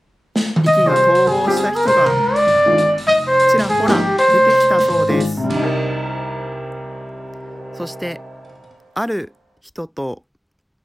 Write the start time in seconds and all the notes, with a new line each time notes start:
0.36 snare
0.56 mid tom
0.66 C2 D#5, open hi-hat
0.86 G3 C4 F4 G#4 C5
0.96 closed hi-hat
1.15 open hi-hat
1.27 G1 G#4, open hi-hat
1.46 G3 C4 F4 G4 G#4
1.57 G#4, closed hi-hat
1.76 A#4, open hi-hat
1.87 C2 C5, open hi-hat
2.06 A#4, kick, ride
2.17 C#2
2.34 D5, open hi-hat
2.47 G1, open hi-hat
2.66 D#3 G#3 D4 F4
2.78 closed hi-hat
2.98 open hi-hat
3.07 F1 D#5, open hi-hat
3.27 C5
3.40 closed hi-hat
3.57 D#2, snare, open hi-hat
3.69 G#1 G#4, open hi-hat
3.87 F3 A#3 D#4 G4, snare, ride
4.17 C5, muted upright bass stroke, open hi-hat
4.28 F1, open hi-hat
4.49 snare
4.60 closed hi-hat
4.77 D#2, snare, open hi-hat
4.89 G#1, open hi-hat
5.08 D#3 G#3 D4 F4
5.20 closed hi-hat
5.37 C3
5.44 G3
5.49 C2 D4, kick, crash
5.56 D#4
5.63 A#4
5.69 cymbal swell